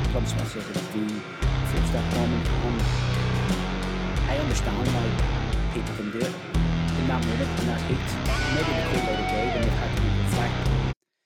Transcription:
0.04 fingered electric bass A1, distorted electric guitar A2, kick, ride
0.39 ride
0.59 snare
0.74 snare, ride
1.09 ride
1.42 fingered electric bass C1, distorted electric guitar C2, kick, ride
1.76 fingered electric bass E1, distorted electric guitar E2, kick, ride
1.96 snare
2.11 snare, ride
2.45 fingered electric bass C1, distorted electric guitar C2, kick, ride
2.79 fingered electric bass B0, distorted electric guitar B1, kick, crash
3.14 ride
3.33 snare
3.47 fingered electric bass F#1, distorted electric guitar F#2, snare, ride
3.83 ride
4.16 fingered electric bass B0, distorted electric guitar B1, kick, ride
4.50 fingered electric bass G1, distorted electric guitar G2, kick, ride
4.84 fingered electric bass B0, distorted electric guitar B1, snare, ride
5.19 fingered electric bass C1, distorted electric guitar C2, kick, ride
5.53 fingered electric bass A1, distorted electric guitar A2, kick, ride
5.87 ride
6.20 snare, ride
6.54 fingered electric bass E1, distorted electric guitar E2, kick, ride
6.88 ride
7.22 ride
7.42 snare
7.57 snare, ride
7.91 fingered electric bass B0, distorted electric guitar B1, high tom
8.08 floor tom
8.25 fingered electric bass B0, distorted electric guitar B1, lead electric guitar D5 F#5, kick, crash
8.60 lead electric guitar B4 E5, ride
8.94 fingered electric bass F#1, distorted electric guitar F#2, lead electric guitar F#5, snare, ride
9.29 ride
9.63 fingered electric bass B0, distorted electric guitar B1, kick, ride
9.97 fingered electric bass G1, distorted electric guitar G2, kick, ride
10.31 fingered electric bass B0, distorted electric guitar B1, snare, ride
10.66 fingered electric bass C1, distorted electric guitar C2, kick, ride

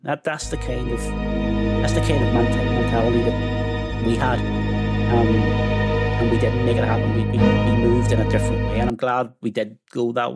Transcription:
0.42 sub bass G#1, double bass section G#1, cello section G#2, violin section B3 A#4 D#5 D#6
1.30 vibraphone E4 D#5, violin section A6
3.90 sub bass G#1, double bass section G#1, cello section G#2, violin section B3 A#4 D#5
7.38 sub bass G#1, double bass section G#1, cello section G#2, viola section B3, violin section A#4 D#5, vibraphone A#5
7.82 cello section G#3
8.25 cello section G#2
8.69 cello section G#2

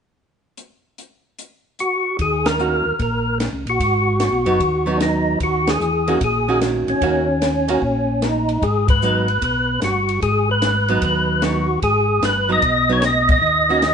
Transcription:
0.57 closed hi-hat
0.98 closed hi-hat
1.39 closed hi-hat
1.79 tonewheel organ F#4, closed hi-hat
2.19 tonewheel organ D#2 G#4, kick, ride
2.46 tonewheel organ A#4, snare, ride
2.59 hollow-body jazz guitar D#3 A#3 C#4 F#4, hi-hat pedal
2.85 tonewheel organ D#2
2.99 tonewheel organ A#1 A#4, kick, ride
3.40 snare, hi-hat pedal, ride
3.53 tonewheel organ C#2
3.67 tonewheel organ A#1 F#4, ride
3.80 tonewheel organ G#1, kick, ride
4.20 snare, hi-hat pedal, ride
4.32 tonewheel organ B1
4.46 tonewheel organ F#1, hollow-body jazz guitar F#3 B3 D#4, ride
4.60 tonewheel organ D#2, kick, ride
4.86 hollow-body jazz guitar F#3 B3 D#4
4.97 tonewheel organ D4, snare, hi-hat pedal, ride
5.02 tonewheel organ D#4
5.40 tonewheel organ D#2 F#4, kick, ride
5.67 tonewheel organ G#4, snare, ride
5.81 tonewheel organ E2, hi-hat pedal
6.08 hollow-body jazz guitar D#3 A#3 C#4 F#4, ride
6.21 tonewheel organ A#1 G#4, kick, ride
6.48 hollow-body jazz guitar D#3 A#3 C#4 F#4
6.61 snare, hi-hat pedal, ride
6.88 tonewheel organ A#1 C#4, ride
7.01 tonewheel organ D#2, hollow-body jazz guitar D#3 A#3 C#4 F#4, kick, ride
7.42 snare, hi-hat pedal, ride
7.68 hollow-body jazz guitar D#3 A#3 C#4 F#4, ride
7.82 tonewheel organ A#1, kick
8.22 tonewheel organ D#4, snare, hi-hat pedal, ride
8.49 ride
8.62 tonewheel organ G#1 G#4, kick, ride
8.88 tonewheel organ B4, kick, ride
9.02 hollow-body jazz guitar F#3 B3 D#4, hi-hat pedal
9.28 ride
9.42 tonewheel organ B1 B4, kick, ride
9.82 tonewheel organ G1 F#4, snare, hi-hat pedal, ride
10.09 ride
10.22 tonewheel organ G#1 G#4, kick, ride
10.51 tonewheel organ B4
10.62 snare, hi-hat pedal, ride
10.88 hollow-body jazz guitar F#3 B3 D#4, ride
11.02 tonewheel organ D#2 B4, kick, ride
11.42 hollow-body jazz guitar F#3 B3 D#4, tonewheel organ F#4, snare, hi-hat pedal, ride
11.82 tonewheel organ G#1 G#4, kick, ride
12.22 tonewheel organ G1 B4, snare, hi-hat pedal, ride
12.49 hollow-body jazz guitar F#3 B3 D#4, tonewheel organ D#5
12.62 tonewheel organ B1, kick, ride
12.89 hollow-body jazz guitar F#3 B3 D#4, tonewheel organ C#5
13.02 tonewheel organ D#5, snare, hi-hat pedal, ride
13.29 tonewheel organ D#5, kick, ride
13.41 tonewheel organ D#2
13.69 hollow-body jazz guitar D#3 A#3 C#4 F#4
13.82 snare, hi-hat pedal, ride

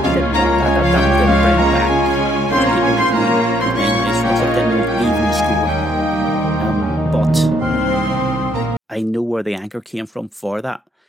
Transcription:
0.03 double bass section C#2, cello section F3, french horn section G#3 F4, bassoon G#3, viola section C#4 F4, clarinet C#4, oboe F4, trumpet C#5, violin section F5, flute F5
0.33 bassoon G#3, cello section A#3, clarinet C#4, oboe A#4, violin section A#5, flute A#5
0.64 cello section G#3, bassoon G#3, viola section C#4 F4, clarinet C#4, oboe G#4, violin section G#5, flute G#5
0.80 cello section F3, oboe F4, violin section F5, flute F5
0.94 cello section G3, bassoon G#3, clarinet C#4, oboe G4, violin section G5, flute G5
1.26 cello section F3, bassoon G#3, viola section C#4 F4, clarinet C#4, oboe F4, violin section F5, flute F5
1.58 bassoon G#3, cello section A#3, clarinet C#4, oboe A#4, violin section A#5, flute A#5
1.89 bassoon G#3, cello section G#3, viola section C#4 F4, clarinet C#4, oboe G#4, violin section G#5, flute G#5
2.20 bassoon G#3, clarinet C#4
2.50 double bass section A#1, bassoon A#3, french horn section A#3 F4, cello section C4, clarinet C#4, viola section C#4 F4, oboe C5, trumpet C#5, violin section C6, flute C6
2.67 cello section A#3, oboe A#4, violin section A#5, flute A#5
2.82 cello section G#3, oboe G#4, violin section G#5, flute G#5
2.97 cello section C4, oboe C5, flute C6, violin section C6
3.12 cello section A#3, french horn section A#3 F4, bassoon A#3, viola section C#4 F4, clarinet C#4, oboe A#4, trumpet C#5, flute A#5, violin section A#5
3.60 cello section C4, oboe C5, flute C6, violin section C6
3.75 bassoon A#3, french horn section A#3 F4, clarinet C#4, viola section C#4 F4, cello section C#4, trumpet C#5, oboe C#5, flute C#6, violin section C#6
4.06 cello section A#3, oboe A#4, flute A#5, violin section A#5
4.23 cello section G3, oboe G4, flute G5, violin section G5
4.39 cello section D#3, oboe D#4, flute D#5, violin section D#5
4.71 cello section F3, oboe F4, violin section F5, flute F5
4.86 cello section G3, oboe G4, violin section G5, flute G5
5.03 double bass section D#2, timpani D#3, cello section G#3, viola section A#3 D#4, french horn section A#3 D#4, bassoon A#3, clarinet D#4, oboe G#4, trumpet D#5, violin section G#5, flute G#5
5.12 timpani D#3
5.20 timpani D#3
5.27 timpani D#3
5.35 timpani D#3
5.42 timpani D#3
5.50 timpani D#3
5.58 timpani D#3
5.67 timpani D#3, cello section G3, french horn section A#3 D#4, viola section A#3 D#4, bassoon C#4, clarinet D#4, oboe G4, trumpet D#5, violin section G5, flute G5
5.73 timpani D#3
5.82 timpani D#3
5.86 timpani D#3, bassoon C4
5.97 timpani D#3
6.01 timpani D#3, bassoon A#3
6.13 timpani D#3
6.21 timpani D#3
6.28 timpani D#3
6.33 timpani D#3, bassoon C4
6.44 timpani D#3
6.52 timpani D#3
6.59 timpani D#3
6.66 timpani D#3
6.75 timpani D#3
6.82 timpani D#3, bassoon C#4
6.90 timpani D#3
6.97 timpani D#3, bassoon D#4
7.05 timpani D#3
7.13 timpani D#3
7.21 timpani D#3
7.28 timpani D#3
7.36 timpani D#3
7.44 timpani D#3
7.51 timpani D#3
7.61 double bass section C2, timpani G#2, cello section C3, french horn section C4, bassoon C4, viola section C4, clarinet C5, violin section C5 C6, oboe C6, flute F6
7.93 flute D#6
8.54 double bass section A#1, cello section A#2, viola section A#3, french horn section A#3, bassoon A#3, violin section A#4 A#5, clarinet A#4, oboe A#5

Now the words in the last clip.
We didn't want that. That that didn't bring back those people, those nine those nine lives for us. It didn't even the score. Um, but I know where the anchor came from for that.